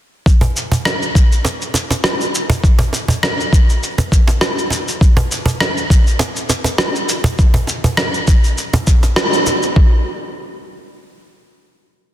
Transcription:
0.26 kick loud
0.26 shaker soft
0.41 cajon bass medium
0.41 shaker soft
0.57 shaker medium
0.72 cajon bass medium
0.72 shaker soft
0.85 cross-stick loud
0.85 shaker soft
1.02 shaker soft
1.15 kick loud
1.15 shaker medium
1.32 shaker soft
1.45 cajon slap medium
1.45 shaker soft
1.62 shaker soft
1.74 cajon slap medium
1.74 shaker medium
1.91 cajon slap medium
1.91 shaker soft
2.04 cross-stick loud
2.04 shaker soft
2.21 shaker soft
2.35 shaker medium
2.50 cajon bass medium
2.50 shaker soft
2.64 kick loud
2.64 shaker soft
2.79 cajon bass medium
2.79 shaker soft
2.93 cajon slap medium
2.93 shaker medium
3.08 cajon bass medium
3.08 shaker soft
3.23 cross-stick loud
3.23 shaker soft
3.40 shaker soft
3.53 kick loud
3.53 shaker medium
3.69 shaker soft
3.83 shaker soft
3.98 cajon bass medium
3.98 cajon slap medium
3.98 shaker soft
4.12 kick loud
4.12 shaker medium
4.28 cajon slap medium
4.28 shaker soft
4.41 cross-stick loud
4.41 shaker soft
4.58 shaker soft
4.70 cajon slap medium
4.70 shaker medium
4.88 shaker soft
5.01 kick loud
5.01 shaker soft
5.17 cajon bass medium
5.17 shaker soft
5.32 shaker medium
5.46 cajon bass medium
5.46 shaker soft
5.60 cross-stick loud
5.60 shaker soft
5.77 shaker soft
5.90 kick loud
5.90 shaker medium
6.07 shaker soft
6.19 cajon slap medium
6.19 shaker soft
6.36 shaker soft
6.49 cajon slap medium
6.49 shaker medium
6.64 cajon slap medium
6.64 shaker soft
6.78 cross-stick loud
6.78 shaker soft
6.96 shaker soft
7.09 shaker medium
7.24 cajon bass loud
7.24 shaker soft
7.39 kick loud
7.39 shaker soft
7.54 cajon bass medium
7.54 shaker soft
7.67 cajon slap medium
7.67 shaker medium
7.84 cajon bass medium
7.84 shaker soft
7.97 cross-stick loud
7.97 shaker soft
8.14 shaker soft
8.28 kick loud
8.28 shaker medium
8.44 shaker soft
8.58 shaker soft
8.73 cajon bass medium
8.73 cajon slap medium
8.73 shaker soft
8.87 kick loud
8.87 shaker medium
9.03 cajon slap medium
9.03 shaker soft
9.16 cross-stick medium
9.16 shaker soft
9.33 shaker soft
9.46 cajon slap soft
9.46 shaker medium
9.63 shaker soft
9.76 kick loud

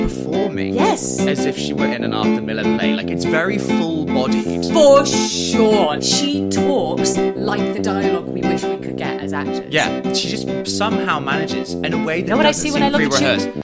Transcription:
0.10 0.36 C2 medium
0.33 0.45 G3 medium
0.33 0.45 C4 medium
0.33 0.46 E4 medium
0.33 0.46 G4 medium
0.53 0.79 G2 loud
0.78 0.89 G3 medium
0.78 0.90 C4 medium
0.78 0.90 E4 medium
0.78 0.90 G4 medium
0.98 1.33 C2 medium
1.18 1.30 G3 medium
1.18 1.30 C4 medium
1.18 1.30 E4 medium
1.18 1.31 G4 medium
1.37 1.48 G3 medium
1.37 1.49 C4 medium
1.37 1.49 E4 medium
1.37 1.49 G4 medium
1.56 1.82 D2 medium
1.78 1.90 A3 medium
1.78 1.91 D4 medium
1.78 1.91 F4 medium
1.78 1.92 A4 medium
1.99 2.25 A1 loud
2.23 2.35 A3 medium
2.23 2.35 D4 medium
2.23 2.35 F4 medium
2.23 2.36 A4 medium
2.41 2.77 D2 medium
2.63 2.75 A3 medium
2.63 2.75 D4 medium
2.63 2.75 F4 medium
2.63 2.75 A4 medium
2.81 2.93 A3 medium
2.81 2.94 D4 medium
2.81 2.94 F4 medium
2.81 2.94 A4 medium
3.02 3.28 F2 loud
3.24 3.36 A3 medium
3.24 3.37 C4 medium
3.24 3.36 F4 medium
3.24 3.37 A4 medium
3.45 3.71 C2 loud
3.69 3.80 A3 medium
3.69 3.80 C4 medium
3.69 3.80 F4 medium
3.69 3.80 A4 medium
3.88 4.23 F2 medium
4.07 4.19 A3 medium
4.07 4.20 C4 medium
4.07 4.20 F4 medium
4.07 4.21 A4 medium
4.27 4.38 A3 medium
4.27 4.39 C4 medium
4.27 4.39 F4 medium
4.27 4.39 A4 medium
4.45 4.72 F2 loud
4.69 4.81 A3 medium
4.69 4.81 C4 medium
4.69 4.82 F4 medium
4.69 4.82 A4 medium
4.88 5.14 C2 loud
5.12 5.24 A3 medium
5.12 5.24 C4 medium
5.12 5.25 F4 medium
5.12 5.25 A4 medium
5.31 5.67 F2 medium
5.52 5.64 A3 medium
5.52 5.65 C4 medium
5.52 5.65 F4 medium
5.52 5.65 A4 medium
5.70 5.82 A3 medium
5.70 5.83 C4 medium
5.70 5.83 F4 medium
5.70 5.83 A4 medium
5.90 6.16 C2 medium
6.11 6.25 G3 medium
6.11 6.25 C4 medium
6.11 6.25 E4 medium
6.11 6.25 G4 medium
6.34 6.60 G2 loud
6.56 6.68 G3 medium
6.56 6.68 C4 medium
6.56 6.69 E4 medium
6.56 6.69 G4 medium
6.76 7.11 C2 medium
6.97 7.09 G3 medium
6.97 7.09 C4 medium
6.97 7.09 E4 medium
6.97 7.10 G4 medium
7.14 7.27 G3 medium
7.14 7.27 C4 medium
7.14 7.27 E4 medium
7.14 7.28 G4 medium
7.36 7.61 C2 loud
7.58 7.70 G3 medium
7.58 7.70 C4 medium
7.58 7.70 E4 medium
7.58 7.71 G4 medium
7.78 8.04 G2 loud
8.01 8.13 G3 medium
8.01 8.14 C4 medium
8.01 8.14 E4 medium
8.01 8.14 G4 medium
8.21 8.56 C2 medium
8.42 8.54 G3 medium
8.42 8.54 C4 medium
8.42 8.54 E4 medium
8.42 8.55 G4 medium
8.62 8.72 G3 medium
8.62 8.72 C4 medium
8.62 8.73 E4 medium
8.62 8.73 G4 medium
8.79 9.05 C2 medium
9.03 9.15 G3 medium
9.03 9.15 C4 medium
9.03 9.15 E4 soft
9.03 9.15 G4 medium
9.21 9.47 G2 medium
9.46 9.57 G3 medium
9.46 9.57 C4 medium
9.46 9.58 E4 medium
9.46 9.58 G4 medium
9.65 10.00 C2 medium
9.84 9.97 G3 medium
9.84 9.97 C4 medium
9.84 9.97 E4 medium
9.84 9.98 G4 medium
10.04 10.16 G3 medium
10.04 10.16 C4 medium
10.04 10.17 E4 medium
10.04 10.16 G4 medium
10.23 10.49 C2 medium
10.47 10.59 G3 medium
10.47 10.59 C4 medium
10.47 10.60 E4 medium
10.47 10.60 G4 medium
10.66 10.92 G2 medium
10.91 11.02 G3 medium
10.91 11.02 C4 medium
10.91 11.03 E4 medium
10.91 11.03 G4 medium
11.09 11.44 C2 medium
11.31 11.42 G3 medium
11.31 11.43 C4 medium
11.31 11.43 E4 medium
11.31 11.44 G4 medium
11.49 11.60 G3 medium
11.49 11.61 C4 medium
11.49 11.61 E4 medium
11.49 11.61 G4 medium
11.68 11.94 F2 medium
11.92 12.03 A3 medium
11.92 12.04 C4 soft
11.92 12.04 F4 medium
11.92 12.04 A4 medium
12.12 12.38 C2 medium
12.34 12.46 A3 medium
12.34 12.46 C4 medium
12.34 12.47 F4 medium
12.34 12.47 A4 medium
12.54 12.89 F2 medium
12.75 12.86 A3 medium
12.75 12.87 C4 medium
12.75 12.87 F4 medium
12.75 12.87 A4 medium
12.93 13.05 A3 medium
12.93 13.05 C4 medium
12.93 13.05 F4 medium
12.93 13.06 A4 medium
13.13 13.39 G2 loud
13.35 13.47 B3 medium
13.35 13.48 D4 medium
13.35 13.48 G4 medium
13.35 13.48 B4 medium
13.55 13.62 D2 loud

